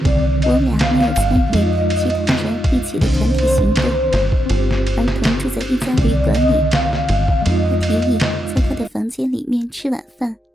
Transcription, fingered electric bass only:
\new Staff \with { instrumentName = "Fingered electric bass" } { \clef bass \time 4/4 \key c \minor \tempo 4 = 81 c,4. g,,8 f,2 | c,4. g,,8 g,,2 | c,4. g,,8 f,2 | }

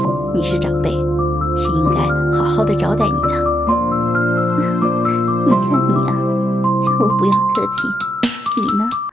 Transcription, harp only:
\new Staff \with { instrumentName = "Harp" } { \time 4/4 \key d \minor \tempo 4 = 132 <d c' f' d''>1 | <d c' f' g'>2. <d c' f' d''>4 | <bes f' c'' d''>2~ <bes f' c'' d''>8 <bes f' c'' d''>4. | <c g e' c''>1 |
r1 | }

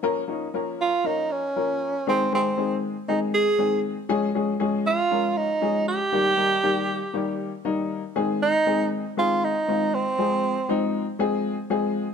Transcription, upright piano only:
\new Staff \with { instrumentName = "Upright piano" } { \time 4/4 \key aes \major \tempo 4 = 118 <f bes des' bes'>8 <f bes des' ees'>8 <f bes des' bes'>8 r8 <f bes des' bes'>8 r8 <f bes des' bes'>8 r8 | <ees aes c' aes'>8 <ees aes c' aes'>8 <ees aes c' aes'>8 r8 <ees aes c' aes'>8 r8 <ees aes c' aes'>8 r8 | <f aes des' aes'>8 <f aes des' aes'>8 <f aes des' aes'>8 r8 <f aes des' bes'>8 r8 <f aes des' aes'>8 r8 | <ees g bes g'>8 <ees g bes ees'>8 <ees g bes g'>8 r8 <ees g bes g'>8 r8 <ees g bes ees'>8 r8 |
<ees aes c' aes'>8 r8 <ees aes c' aes'>8 r8 <ees aes c' aes'>8 r8 <ees aes c' f'>8 r8 | <f aes c' aes'>8 r8 <f aes c' ees'>8 r8 <f aes c' aes'>8 r8 <f aes c' aes'>8 r8 | }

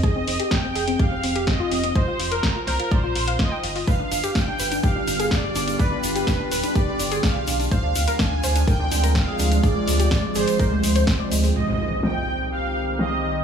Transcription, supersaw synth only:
\new Staff \with { instrumentName = "Supersaw synth" } { \time 4/4 \key c \minor \tempo 4 = 125 ees''4 g''4 f''4 ees''4 | c''8. bes'8. bes'8 c''4 ees''8. r16 | f''4 g''4 f''4 d''4 | b'8. b'8. b'8 d''4 f''8. r16 |
f''4 aes''4 g''4 f''4 | d''4. c''2 r8 | ees''4 g''4 f''4 ees''4 | }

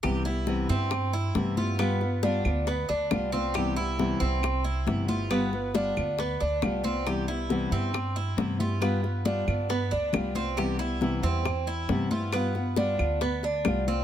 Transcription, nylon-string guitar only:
\new Staff \with { instrumentName = "Nylon-string guitar" } { \time 4/4 \key c \major \tempo 4 = 136 <c e g b e'>8 <g b e'>8 <c e g b e'>8 <g b e'>8 r4 <c e g b e'>8 <g b e'>8 | <g b f'>8 <b f'>8 <g b f'>8 <b f'>8 r4 <g b f'>8 <b f'>8 | <c e g b e'>8 <g b e'>8 <c e g b e'>8 <g b e'>8 r4 <c e g b e'>8 <g b e'>8 | <g b f'>8 <b f'>8 <g b f'>8 <b f'>8 r4 <g b f'>8 <b f'>8 |
<c e g b e'>8 <g b e'>8 <c e g b e'>8 <g b e'>8 r4 <c e g b e'>8 <g b e'>8 | <g b f'>8 <b f'>8 <g b f'>8 <b f'>8 r4 <g b f'>8 <b f'>8 | <c e g b e'>8 <g b e'>8 <c e g b e'>8 <g b e'>8 r4 <c e g b e'>8 <g b e'>8 | <g b f'>8 <b f'>8 <g b f'>8 <b f'>8 r4 <g b f'>8 <b f'>8 | }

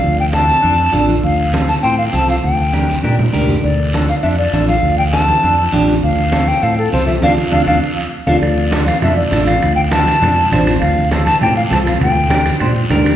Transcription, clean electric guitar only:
\new Staff \with { instrumentName = "Clean electric guitar" } { \time 4/4 \key d \minor \tempo 4 = 200 r4 <d' f' a'>8 r8 <d' f' a'>8 r8 <d' f' a'>8 r8 | r4 <c' f' a'>8 r8 <c' f' c''>8 r8 <c' f' a'>8 r8 | r4 <d' g' bes'>8 r8 <d' g' bes'>8 r8 <d' g' bes'>8 r8 | r4 <d' f' a'>8 r8 <d' f' a'>8 r8 <d' f' a'>8 r8 |
r4 <d' f' a'>8 r8 <d' f' a'>8 r8 <d' f' g'>8 r8 | r4 <c' f' a'>8 r8 <c' f' a'>8 r8 <c' f' a'>8 r8 | <d' f' a'>8 r8 <d' f' a'>8 <d' f' a'>8 r4. <d' f' a'>8 | r4 <d' f' a'>8 r8 <d' f' a'>8 r8 <d' f' a'>8 r8 |
r4 <d' f' a'>8 r8 <d' f' a'>8 r8 <d' f' c''>8 r8 | r4 <c' f' a'>8 r8 <c' f' g'>8 r8 <c' f' a'>8 r8 | r4 <d' g' bes'>8 r8 <d' g' c''>8 r8 <d' g' bes'>8 r8 | }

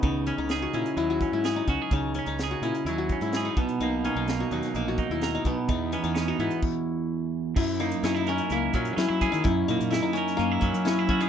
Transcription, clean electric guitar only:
\new Staff \with { instrumentName = "Clean electric guitar" } { \time 4/4 \key fis \mixolydian \tempo 4 = 128 << { r8 cis'8 gis'8 cis'4 cis'8 gis'8 fis'16 gis'16 | r8 cis'8 gis'8 cis'4 cis'8 gis'8 r8 | ais8 dis'8 ais4 ais8 dis'8 ais'8 r8 | r8 b8 cis'16 dis'16 b8 r2 |
r8 ais8 cis'16 e'16 ais'8 e'4 cis'16 e'16 gis'8 | r8 ais8 e'8 ais'8 cis'16 e'8. cis'16 e'16 fis'16 gis'16 | } \\ { <cis e>2 fis2 | cis2 fis4. b,8~ | b,4. fis2 b,8 | e,1 |
fis,2~ fis,8 fis4. | fis,2~ fis,8 fis4. | } >> }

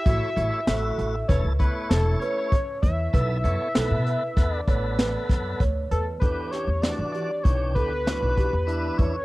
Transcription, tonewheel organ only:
\new Staff \with { instrumentName = "Tonewheel organ" } { \time 5/4 \key e \dorian \tempo 4 = 97 <a e' cis''>8 <a e' cis''>8 <a e' fis'>4 <a e' a'>8 <a e' cis''>4. r4 | <b a' e''>8 <b a' cis''>8 <b a' b'>4 <b a' b'>8 <b a' b'>4. r4 | <e d' g'>4 <e d' fis'>4 <e d' g'>4 <e d' fis'>4 <e d' e'>4 | }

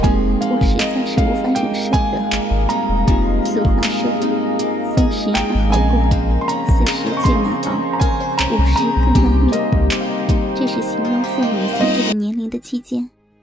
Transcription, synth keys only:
\new Staff \with { instrumentName = "Synth keys" } { \time 4/4 \key f \minor \tempo 4 = 79 << { r1 | r1 | r1 | r2 r8 g''8 ees''4 | } \\ { <aes bes c' ees' g' aes'>4 r8 <aes bes c' ees' g' aes'>4. r8 <g bes c' ees' aes'>8 | <bes c' ees' f' g'>4 r8 <bes c' ees' g' aes'>4. r8 <f bes c' des' aes'>8~ | <f bes c' des' aes'>4 r8 <f bes c' des' aes'>4. r8 <f bes c' des' aes'>8 | <g bes c' ees' g'>4 r8 <g bes c' ees' g'>4. r8 <g bes c' ees' f'>8 | } >> }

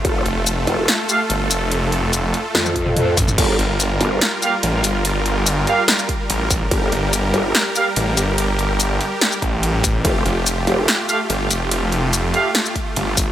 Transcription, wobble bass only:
\new Staff \with { instrumentName = "Wobble bass" } { \clef bass \time 4/4 \key g \minor \tempo 4 = 144 f,,8 r4 f,,8 r2 | r2 f,4. r8 | g,,8 r4 g,,8 r2 | r1 |
g,,8 r4 g,,8 r2 | r1 | f,,8 r4 f,,8 r2 | r1 | }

